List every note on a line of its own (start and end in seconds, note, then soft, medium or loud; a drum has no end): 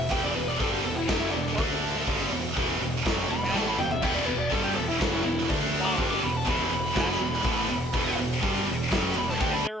0.00 0.10 E5 medium
0.11 0.34 E1 medium
0.11 0.34 E2 loud
0.11 0.35 B2 loud
0.11 0.35 E3 loud
0.11 0.23 G5 medium
0.11 kick loud
0.11 open hi-hat medium
0.24 0.34 D5 medium
0.35 0.58 E1 medium
0.35 0.55 E2 medium
0.35 0.55 B2 medium
0.35 0.48 B4 medium
0.48 0.60 D5 medium
0.59 0.83 G1 medium
0.59 0.83 G2 medium
0.59 0.83 D3 loud
0.59 0.84 G3 medium
0.59 0.73 A4 medium
0.59 kick loud
0.59 open hi-hat medium
0.73 0.84 G4 medium
0.83 1.07 E1 medium
0.83 1.03 E2 medium
0.83 1.04 B2 medium
0.83 0.97 A4 medium
0.95 1.08 E4 medium
1.08 1.31 F#1 medium
1.08 1.32 F#2 medium
1.08 1.33 C#3 loud
1.08 1.33 F#3 loud
1.08 1.20 D4 medium
1.08 kick loud
1.08 snare loud
1.08 open hi-hat medium
1.20 1.31 E4 medium
1.31 1.55 E1 medium
1.31 1.53 E2 medium
1.31 1.53 B2 medium
1.31 1.56 D4 medium
1.47 snare soft
1.57 2.04 D2 loud
1.57 2.06 D3 loud
1.57 2.06 A3 loud
1.57 2.06 D4 loud
1.57 kick loud
1.57 open hi-hat medium
2.06 2.30 G1 loud
2.06 2.30 G2 medium
2.06 2.31 D3 loud
2.06 2.31 G3 loud
2.06 kick loud
2.06 open hi-hat medium
2.31 2.54 E1 medium
2.31 2.51 E2 medium
2.31 2.51 B2 medium
2.56 2.79 E1 medium
2.56 2.80 E2 medium
2.56 2.80 B2 loud
2.56 2.80 E3 medium
2.56 kick loud
2.56 open hi-hat medium
2.80 3.03 E1 medium
2.80 3.00 E2 medium
2.80 3.00 B2 medium
3.05 3.27 F#1 medium
3.05 3.29 F#2 medium
3.05 3.29 C#3 medium
3.05 3.29 F#3 medium
3.05 kick loud
3.05 snare loud
3.05 open hi-hat medium
3.28 3.51 E1 medium
3.28 3.49 E2 medium
3.28 3.49 B2 medium
3.28 3.54 B5 loud
3.43 snare soft
3.53 3.76 A1 medium
3.53 3.77 A2 loud
3.53 3.77 E3 loud
3.53 3.78 A3 loud
3.53 3.68 A5 medium
3.53 snare medium
3.68 3.79 B5 medium
3.78 4.01 E1 medium
3.78 3.98 E2 medium
3.78 3.98 B2 medium
3.78 3.91 G5 medium
3.78 mid tom medium
3.91 4.03 E5 medium
3.91 floor tom loud
4.02 4.26 E1 medium
4.02 4.26 E2 medium
4.02 4.27 B2 loud
4.02 4.27 E3 loud
4.02 4.15 G5 loud
4.02 kick loud
4.02 crash loud
4.14 4.26 D5 medium
4.26 4.50 E1 medium
4.26 4.47 E2 medium
4.26 4.47 B2 medium
4.26 4.38 B4 medium
4.39 4.51 D5 medium
4.52 4.75 G1 medium
4.52 4.75 G2 medium
4.52 4.76 D3 loud
4.52 4.76 G3 medium
4.52 4.63 A4 medium
4.52 kick medium
4.52 open hi-hat medium
4.63 4.75 G4 medium
4.75 4.99 E1 medium
4.75 4.96 E2 medium
4.75 4.96 B2 medium
4.75 4.88 A4 loud
4.87 4.99 E4 medium
4.99 5.24 F#1 loud
4.99 5.24 F#2 medium
4.99 5.24 C#3 medium
4.99 5.25 F#3 loud
4.99 5.11 D4 medium
4.99 kick loud
4.99 snare loud
4.99 open hi-hat medium
5.11 5.22 E4 medium
5.23 5.47 E1 medium
5.23 5.45 E2 medium
5.23 5.45 B2 medium
5.23 5.48 E4 medium
5.39 snare soft
5.49 5.96 D2 loud
5.49 5.97 D3 loud
5.49 5.98 A3 loud
5.49 5.98 D4 loud
5.49 kick loud
5.49 open hi-hat medium
5.85 5.97 D6 loud
5.98 6.21 G1 medium
5.98 6.22 G2 medium
5.98 6.22 D3 loud
5.98 6.23 G3 medium
5.98 kick loud
5.98 open hi-hat medium
6.11 6.23 D6 loud
6.22 6.45 E1 medium
6.22 6.43 E2 medium
6.22 6.43 B2 medium
6.22 6.37 B5 medium
6.37 6.49 A5 loud
6.47 6.70 E1 medium
6.47 6.70 E2 loud
6.47 6.70 B2 loud
6.47 6.72 E3 loud
6.47 6.72 B5 medium
6.47 kick loud
6.47 open hi-hat medium
6.70 6.94 E1 medium
6.70 6.91 E2 medium
6.70 6.91 B2 medium
6.70 8.15 B5 loud
6.95 7.19 F#1 loud
6.95 7.20 F#2 medium
6.95 7.20 C#3 medium
6.95 7.20 F#3 loud
6.95 kick loud
6.95 snare loud
6.95 open hi-hat medium
7.20 7.43 E1 medium
7.20 7.40 E2 medium
7.20 7.40 B2 medium
7.33 snare soft
7.44 7.68 A1 loud
7.44 7.69 A2 loud
7.44 7.69 E3 loud
7.44 7.69 A3 loud
7.44 kick loud
7.44 open hi-hat medium
7.69 7.92 E1 medium
7.69 7.90 E2 medium
7.69 7.90 B2 medium
7.94 8.17 E1 loud
7.94 8.17 E2 loud
7.94 8.17 B2 loud
7.94 8.18 E3 loud
7.94 kick loud
7.94 open hi-hat medium
8.17 8.41 E1 medium
8.17 8.38 E2 medium
8.17 8.38 B2 medium
8.42 8.66 G1 medium
8.42 8.66 G2 medium
8.42 8.67 D3 loud
8.42 8.67 G3 loud
8.42 kick loud
8.42 open hi-hat medium
8.66 8.89 E1 medium
8.66 8.87 E2 medium
8.66 8.87 B2 medium
8.91 9.15 F#1 loud
8.91 9.15 F#2 medium
8.91 9.15 C#3 medium
8.91 9.16 F#3 loud
8.91 kick loud
8.91 snare loud
8.91 open hi-hat medium
9.15 9.38 E1 medium
9.15 9.35 E2 medium
9.15 9.36 B2 medium
9.15 9.29 B5 loud
9.29 9.41 A5 medium
9.29 snare soft
9.40 9.67 D2 loud
9.40 9.67 D3 loud
9.40 9.67 A3 loud
9.40 9.67 D4 loud
9.40 9.53 G5 loud
9.40 kick loud
9.40 open hi-hat medium
9.53 9.64 B5 loud